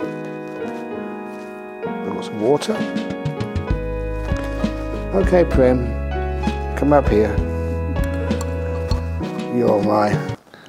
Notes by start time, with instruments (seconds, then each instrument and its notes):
Already playing: tonewheel organ F#4 D#5 D#6
0.00 upright piano D#3 G#3 B3 B4
0.05 tonewheel organ G#5
0.56 upright piano B4
0.60 upright piano A#4
0.65 upright piano A#3
0.91 upright piano G#4
0.95 upright piano G#3
1.83 upright piano F#3 G#3 A#3 A#4
1.87 tonewheel organ A#4 F#5 C#6
2.69 upright piano D#5
2.75 upright piano F#3 G#3 A#3 C#4 C#5
2.80 snare
2.96 snare
3.10 high tom
3.25 mid tom
3.37 upright piano G#3 G#4, mid tom
3.55 floor tom
3.67 fm bass G#1, upright piano D#3 G#3 B3 B4, tonewheel organ B4 D#5 D#6, kick, closed hi-hat
4.02 closed hi-hat
4.28 upright piano C#5, kick, closed hi-hat
4.32 upright piano C#4
4.59 upright piano D#4 D#5, closed hi-hat
4.64 snare
4.93 upright piano D#3 G#3 B3, snare, closed hi-hat
5.21 fm bass B1, upright piano C#5, kick, closed hi-hat
5.25 upright piano C#4
5.51 fm bass C#2, upright piano E3 G#3 C#4 E5, tonewheel organ C#5 E5 G#5 E6, kick, closed hi-hat
5.55 upright piano E4
5.85 closed hi-hat
6.11 upright piano F#5, closed hi-hat
6.15 upright piano F#4
6.43 upright piano G#4 G#5, snare, closed hi-hat
6.76 closed hi-hat
7.05 fm bass D#2, upright piano B3 B4, kick, closed hi-hat
7.36 fm bass E2, upright piano E3 G#3 B3, tonewheel organ B4 E5 E6, kick, closed hi-hat
7.68 closed hi-hat
7.96 upright piano C#4 C#5, kick, closed hi-hat
8.20 upright piano A#4
8.27 upright piano B3 B4, snare, closed hi-hat
8.61 closed hi-hat
8.91 fm bass E2, kick, closed hi-hat
9.20 upright piano D#3 F#3 B3, tonewheel organ F#4 D#5 F#5 D#6, snare
9.38 snare
9.67 high tom
9.83 high tom
10.12 upright piano C#3 F#3 A#4, tonewheel organ C#5 F#5 A#5 C#6, mid tom
10.29 mid tom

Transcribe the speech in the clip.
I've got some water. Okay, Prem, come up here. You're my